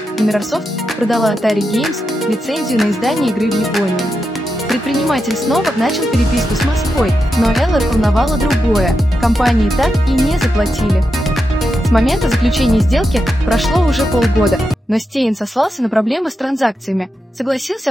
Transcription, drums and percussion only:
0.07 closed hi-hat, shaker
0.18 finger snap, open hi-hat, high conga
0.31 closed hi-hat, shaker
0.42 kick, closed hi-hat, shaker
0.55 closed hi-hat, high conga, low conga, shaker
0.66 open hi-hat
0.78 closed hi-hat, shaker
0.90 kick, clap, closed hi-hat, shaker
1.02 shaker
1.13 open hi-hat, high conga
1.26 closed hi-hat, shaker
1.37 kick, closed hi-hat, shaker
1.50 finger snap, closed hi-hat, shaker
1.61 open hi-hat, high conga
1.74 closed hi-hat, shaker
1.85 kick, clap, closed hi-hat, shaker
1.97 closed hi-hat, shaker
2.09 finger snap, open hi-hat, high conga
2.21 closed hi-hat, shaker
2.32 kick, closed hi-hat, shaker
2.45 closed hi-hat, high conga, shaker
2.56 open hi-hat
2.69 closed hi-hat, shaker
2.80 kick, clap, closed hi-hat, shaker
2.93 shaker
3.04 open hi-hat, high conga
3.16 closed hi-hat, shaker
3.28 kick, closed hi-hat, shaker
3.40 closed hi-hat, shaker
3.51 open hi-hat, high conga
3.64 closed hi-hat, low conga, shaker
3.75 kick, clap, closed hi-hat, shaker
3.88 closed hi-hat, shaker
3.99 finger snap, open hi-hat, high conga
4.12 closed hi-hat, shaker
4.23 kick, closed hi-hat, shaker
4.35 finger snap, closed hi-hat, high conga, low conga, shaker
4.47 open hi-hat
4.59 closed hi-hat, shaker
4.70 kick, clap, closed hi-hat, shaker
4.83 shaker
4.94 open hi-hat, high conga
5.07 closed hi-hat, shaker
5.18 kick, closed hi-hat, shaker
5.31 finger snap, closed hi-hat, shaker
5.42 open hi-hat, high conga
5.55 closed hi-hat, shaker
5.66 kick, clap, closed hi-hat, shaker
5.78 closed hi-hat, shaker
5.90 finger snap, open hi-hat, high conga
6.02 closed hi-hat, shaker
6.13 kick, closed hi-hat, crash, shaker
6.26 closed hi-hat, high conga
6.37 open hi-hat, shaker
6.50 closed hi-hat, shaker
6.61 kick, clap, closed hi-hat, shaker
6.85 open hi-hat, high conga, shaker
6.97 closed hi-hat, shaker
7.09 kick, closed hi-hat, shaker
7.21 closed hi-hat
7.32 open hi-hat, high conga, shaker
7.45 finger snap, closed hi-hat, low conga, shaker
7.56 kick, clap, closed hi-hat, shaker
7.80 open hi-hat, high conga, shaker
7.93 finger snap, closed hi-hat, shaker
8.04 kick, closed hi-hat, shaker
8.16 closed hi-hat, high conga
8.28 open hi-hat, shaker
8.40 closed hi-hat, shaker
8.51 kick, clap, closed hi-hat, shaker
8.75 open hi-hat, high conga, shaker
8.88 closed hi-hat, low conga, shaker
8.99 kick, closed hi-hat, shaker
9.12 closed hi-hat, low conga
9.23 kick, open hi-hat, high conga, shaker
9.35 finger snap, closed hi-hat, shaker
9.47 kick, clap, closed hi-hat, shaker
9.71 open hi-hat, high conga, shaker
9.83 finger snap, closed hi-hat, shaker
9.94 kick, closed hi-hat, shaker
10.07 closed hi-hat, high conga
10.18 open hi-hat, shaker
10.31 closed hi-hat, shaker
10.42 kick, clap, closed hi-hat, shaker
10.66 open hi-hat, high conga, shaker
10.78 closed hi-hat, shaker
10.90 kick, closed hi-hat, shaker
11.02 closed hi-hat
11.13 open hi-hat, high conga, shaker
11.26 finger snap, closed hi-hat, low conga, shaker
11.37 kick, clap, closed hi-hat, shaker
11.61 open hi-hat, high conga, shaker
11.74 finger snap, closed hi-hat, shaker
11.85 kick, closed hi-hat, shaker
11.97 closed hi-hat, high conga
12.09 open hi-hat, shaker
12.21 closed hi-hat, shaker
12.33 kick, clap, closed hi-hat, shaker
12.56 open hi-hat, high conga, shaker
12.69 closed hi-hat, low conga, shaker
12.80 kick, closed hi-hat, shaker
12.93 closed hi-hat, low conga
13.04 kick, open hi-hat, high conga, shaker
13.16 finger snap, closed hi-hat, shaker
13.28 kick, clap, closed hi-hat, shaker
13.52 open hi-hat, high conga, shaker
13.64 finger snap, closed hi-hat, shaker
13.75 kick, closed hi-hat, shaker
13.88 closed hi-hat, high conga
13.99 open hi-hat, shaker
14.12 closed hi-hat, shaker
14.23 kick, clap, closed hi-hat, shaker
14.47 open hi-hat, high conga, shaker
14.59 closed hi-hat, shaker
14.71 kick, closed hi-hat

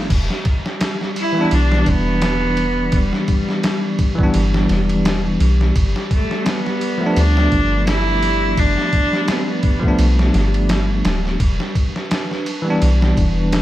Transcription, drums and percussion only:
0.10 kick, crash, ride
0.30 snare
0.45 kick, ride
0.66 snare
0.81 snare, ride
1.01 snare
1.16 ride
1.51 ride
1.72 snare
1.86 kick, ride
2.22 snare, ride
2.57 ride
2.92 kick, ride
3.13 snare
3.28 kick, ride
3.49 snare
3.63 snare, ride
3.99 kick, ride
4.19 kick
4.34 ride
4.54 snare
4.69 snare, ride
4.89 ride
5.05 snare, ride
5.40 ride
5.61 snare
5.76 kick, ride
5.96 snare
6.11 kick, ride
6.31 snare
6.46 snare, ride
6.67 snare
6.81 ride
7.16 ride
7.37 snare
7.52 kick, ride
7.87 snare, ride
8.22 ride
8.57 kick, ride
8.78 snare
8.93 kick, ride
9.13 snare
9.28 snare, ride
9.63 kick, ride
9.83 kick
9.99 ride
10.19 snare
10.34 snare, ride
10.54 ride
10.69 snare, ride
11.05 snare, ride
11.26 snare
11.40 kick, ride
11.60 snare
11.75 kick, ride
11.96 snare
12.11 snare, ride
12.31 snare
12.46 ride
12.82 ride
13.02 snare
13.17 kick, ride
13.52 snare, ride

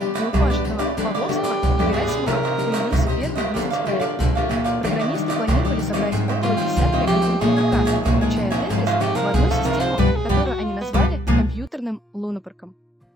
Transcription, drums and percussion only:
0.00 pandeiro
0.15 pandeiro, tamborim, maracas
0.34 pandeiro, tamborim, maracas, surdo
0.51 pandeiro, maracas
0.65 pandeiro
0.79 pandeiro, tamborim, maracas
0.98 pandeiro, maracas, surdo
1.15 pandeiro, tamborim, maracas
1.29 pandeiro, tamborim
1.44 pandeiro, maracas
1.63 pandeiro, maracas, surdo
1.80 pandeiro, tamborim, maracas
1.94 pandeiro, tamborim
2.09 pandeiro, maracas
2.28 pandeiro, tamborim, maracas, surdo
2.45 pandeiro, tamborim, maracas
2.59 pandeiro, maracas
2.74 pandeiro, tamborim, maracas
2.93 pandeiro, tamborim, maracas, surdo
3.10 pandeiro, maracas
3.23 pandeiro, maracas
3.38 pandeiro, tamborim, maracas
3.56 pandeiro, maracas, surdo
3.73 pandeiro, tamborim, maracas
3.87 pandeiro, tamborim
4.01 pandeiro, maracas
4.20 pandeiro, maracas, surdo
4.37 pandeiro, tamborim, maracas
4.51 pandeiro, tamborim, maracas
4.66 pandeiro, maracas
4.85 pandeiro, tamborim, maracas, surdo
5.01 pandeiro, tamborim, maracas
5.15 pandeiro
5.30 pandeiro, tamborim, maracas
5.48 pandeiro, tamborim, maracas, surdo
5.65 pandeiro, maracas
5.79 pandeiro
5.94 pandeiro, tamborim, maracas
6.12 pandeiro, maracas, surdo
6.29 pandeiro, tamborim, maracas
6.43 pandeiro, tamborim, maracas
6.58 pandeiro, maracas
6.77 pandeiro, maracas, surdo
6.94 pandeiro, tamborim, maracas
7.08 pandeiro, tamborim, maracas
7.22 pandeiro, maracas
7.41 pandeiro, tamborim, maracas, surdo
7.58 pandeiro, tamborim, maracas
7.72 pandeiro, maracas, surdo
7.87 pandeiro, tamborim, maracas
8.06 pandeiro, tamborim, maracas, surdo
8.23 pandeiro, maracas
8.37 pandeiro
8.52 pandeiro, tamborim, maracas
8.70 pandeiro, maracas, surdo
8.87 pandeiro, tamborim, maracas
9.01 pandeiro, tamborim, maracas
9.15 pandeiro, maracas
9.34 pandeiro, maracas, surdo
9.51 pandeiro, tamborim, maracas
9.65 pandeiro, tamborim, maracas
9.80 pandeiro, maracas
9.98 surdo
10.30 surdo
10.94 surdo
11.28 surdo

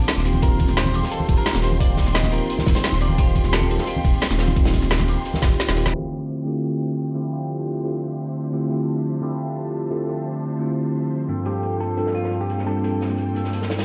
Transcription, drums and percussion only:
0.08 snare, closed hi-hat
0.17 snare
0.25 closed hi-hat, ride bell
0.34 high conga
0.42 kick, closed hi-hat
0.60 kick, closed hi-hat, ride bell, high conga
0.68 snare
0.77 snare, closed hi-hat
0.86 high conga
0.94 closed hi-hat, ride bell
1.03 snare
1.12 closed hi-hat
1.20 high conga
1.29 kick, closed hi-hat, ride bell
1.46 snare, closed hi-hat
1.54 snare
1.62 closed hi-hat, ride bell
1.72 high conga
1.80 kick, closed hi-hat
1.97 kick, snare, closed hi-hat, open hi-hat, ride bell, high conga
2.06 snare
2.15 snare, closed hi-hat
2.23 snare, high conga
2.32 closed hi-hat, open hi-hat, ride bell
2.50 closed hi-hat
2.58 snare, high conga
2.66 kick, snare, closed hi-hat, ride bell
2.75 snare, closed hi-hat
2.84 snare, closed hi-hat
2.92 snare
3.01 closed hi-hat, ride bell
3.09 high conga
3.18 kick, closed hi-hat
3.35 kick, closed hi-hat, ride bell, high conga
3.45 snare
3.52 snare, closed hi-hat
3.61 high conga
3.70 closed hi-hat, ride bell
3.78 snare
3.87 closed hi-hat
3.97 high conga
4.05 kick, closed hi-hat, ride bell
4.13 closed hi-hat
4.21 snare, closed hi-hat
4.31 snare
4.39 snare, closed hi-hat, ride bell
4.48 high conga
4.56 kick, closed hi-hat
4.65 snare, closed hi-hat
4.74 kick, snare, closed hi-hat, ride bell, high conga
4.82 snare, closed hi-hat
4.91 snare, closed hi-hat
5.00 snare, high conga
5.08 closed hi-hat, open hi-hat, ride bell
5.25 closed hi-hat
5.34 snare, high conga
5.42 kick, snare, closed hi-hat, ride bell
5.60 snare, closed hi-hat
5.68 snare
5.77 closed hi-hat, ride bell
5.86 snare, high conga
5.94 crash
11.45 closed hi-hat
11.63 closed hi-hat
11.80 closed hi-hat
11.97 closed hi-hat
12.06 snare
12.14 closed hi-hat
12.24 snare
12.32 closed hi-hat
12.50 closed hi-hat
12.58 snare
12.67 closed hi-hat
12.84 closed hi-hat
13.01 snare, open hi-hat
13.18 closed hi-hat
13.36 closed hi-hat
13.44 snare
13.53 closed hi-hat
13.62 snare
13.70 snare, closed hi-hat
13.79 snare, closed hi-hat

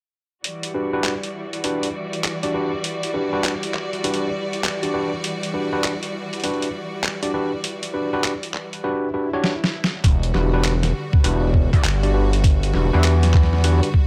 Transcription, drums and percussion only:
0.44 closed hi-hat
0.63 closed hi-hat
1.04 clap, closed hi-hat
1.23 closed hi-hat
1.53 closed hi-hat
1.64 closed hi-hat
1.83 closed hi-hat
2.13 closed hi-hat
2.24 clap, closed hi-hat
2.43 closed hi-hat
2.84 closed hi-hat
3.03 closed hi-hat
3.44 clap, closed hi-hat
3.63 closed hi-hat
3.74 clap
3.93 closed hi-hat
4.04 closed hi-hat
4.14 closed hi-hat
4.53 closed hi-hat
4.64 clap, closed hi-hat
4.83 closed hi-hat
5.24 closed hi-hat
5.43 closed hi-hat
5.84 clap, closed hi-hat
6.03 closed hi-hat
6.33 closed hi-hat
6.40 closed hi-hat
6.44 closed hi-hat
6.50 closed hi-hat
6.62 closed hi-hat
7.04 clap, closed hi-hat
7.23 closed hi-hat
7.64 closed hi-hat
7.83 closed hi-hat
8.24 clap, closed hi-hat
8.43 closed hi-hat
8.54 clap
8.73 closed hi-hat
9.44 snare
9.64 snare
9.84 snare
10.04 kick, closed hi-hat
10.23 closed hi-hat
10.34 snare
10.64 clap, closed hi-hat
10.83 snare, closed hi-hat
11.13 kick
11.24 closed hi-hat
11.54 kick
11.73 kick, closed hi-hat
11.84 clap, closed hi-hat
12.03 closed hi-hat
12.33 closed hi-hat
12.44 kick, closed hi-hat
12.63 closed hi-hat
12.74 snare
13.04 clap, closed hi-hat
13.23 snare, closed hi-hat
13.34 kick, clap, snare
13.43 snare
13.53 snare
13.58 snare
13.64 closed hi-hat
13.83 closed hi-hat
13.94 kick

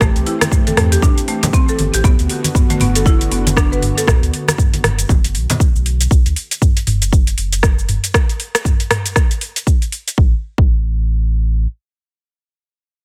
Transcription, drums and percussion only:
0.01 kick, cross-stick, low conga, shaker
0.16 closed hi-hat, shaker
0.26 open hi-hat
0.41 cross-stick, closed hi-hat, high conga, shaker
0.52 kick, mid tom, shaker
0.67 closed hi-hat, high conga, shaker
0.77 cross-stick, mid tom, open hi-hat
0.92 closed hi-hat, shaker
1.02 kick, high conga, low conga, shaker
1.18 closed hi-hat, shaker
1.28 open hi-hat
1.43 closed hi-hat, high conga, low conga, shaker
1.53 kick, shaker
1.69 shaker
1.79 open hi-hat, high conga
1.94 closed hi-hat, shaker
2.04 kick, low conga, shaker
2.19 closed hi-hat, shaker
2.29 open hi-hat
2.44 closed hi-hat, high conga, shaker
2.55 kick, mid tom, shaker
2.70 closed hi-hat, high conga, shaker
2.80 mid tom, open hi-hat, high conga
2.95 closed hi-hat, shaker
3.06 kick, shaker
3.21 closed hi-hat, shaker
3.32 open hi-hat
3.47 closed hi-hat, high conga, shaker
3.57 kick, cross-stick, shaker
3.73 shaker
3.82 mid tom, open hi-hat
3.98 closed hi-hat, shaker
4.08 kick, cross-stick, low conga, shaker
4.23 closed hi-hat, shaker
4.34 open hi-hat
4.48 cross-stick, closed hi-hat, high conga, shaker
4.58 kick, mid tom, shaker
4.74 closed hi-hat, high conga, shaker
4.84 cross-stick, mid tom, open hi-hat, high conga
4.99 closed hi-hat, shaker
5.09 kick, high conga, low conga, shaker
5.24 closed hi-hat, shaker
5.35 open hi-hat
5.50 closed hi-hat, high conga, low conga, shaker
5.60 kick, shaker
5.76 shaker
5.86 open hi-hat
6.01 closed hi-hat, shaker
6.11 kick, shaker
6.26 closed hi-hat, shaker
6.36 open hi-hat
6.51 closed hi-hat, shaker
6.62 kick, mid tom, shaker
6.77 closed hi-hat, shaker
6.87 mid tom, open hi-hat
7.02 closed hi-hat, shaker
7.13 kick, shaker
7.27 closed hi-hat, shaker
7.38 open hi-hat
7.53 closed hi-hat, shaker
7.63 kick, cross-stick, shaker
7.79 shaker
7.89 mid tom, open hi-hat
8.04 closed hi-hat, shaker
8.14 kick, cross-stick, shaker
8.29 closed hi-hat, shaker
8.40 open hi-hat
8.55 cross-stick, closed hi-hat, shaker
8.65 kick, mid tom, shaker
8.80 closed hi-hat, shaker
8.91 cross-stick, mid tom, open hi-hat
9.06 closed hi-hat, shaker
9.16 kick, cross-stick, shaker
9.31 closed hi-hat, shaker
9.41 open hi-hat
9.56 closed hi-hat, shaker
9.67 kick, shaker
9.82 closed hi-hat, shaker
9.92 open hi-hat
10.08 closed hi-hat, shaker
10.18 kick
10.58 kick

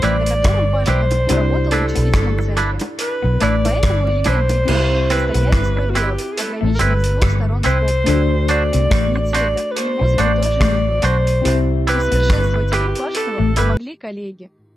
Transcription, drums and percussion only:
0.02 closed hi-hat
0.26 closed hi-hat
0.44 kick, cross-stick, closed hi-hat
0.86 closed hi-hat, high bongo, low bongo
1.11 closed hi-hat, high bongo
1.29 closed hi-hat, high bongo
1.71 closed hi-hat
1.96 closed hi-hat
2.14 kick, cross-stick, closed hi-hat
2.38 high bongo
2.57 closed hi-hat
2.79 closed hi-hat, high bongo
2.99 closed hi-hat
3.40 closed hi-hat
3.65 closed hi-hat, high bongo
3.83 kick, cross-stick, closed hi-hat
4.07 high bongo
4.24 closed hi-hat, high bongo, low bongo
4.49 closed hi-hat, high bongo
4.68 crash
5.10 closed hi-hat
5.34 closed hi-hat
5.53 kick, cross-stick, closed hi-hat
5.95 closed hi-hat
6.18 closed hi-hat
6.38 closed hi-hat
6.79 closed hi-hat
7.04 closed hi-hat
7.22 kick, cross-stick, closed hi-hat
7.63 closed hi-hat
7.88 closed hi-hat
8.06 closed hi-hat
8.48 closed hi-hat
8.73 closed hi-hat
8.91 kick, cross-stick, closed hi-hat
9.34 closed hi-hat
9.57 closed hi-hat
9.76 closed hi-hat
10.18 closed hi-hat
10.43 closed hi-hat
10.61 kick, cross-stick, closed hi-hat
11.02 closed hi-hat
11.27 closed hi-hat
11.45 closed hi-hat
11.87 closed hi-hat
12.12 closed hi-hat
12.30 kick, cross-stick, closed hi-hat
12.73 closed hi-hat
12.95 closed hi-hat
13.15 closed hi-hat
13.56 closed hi-hat

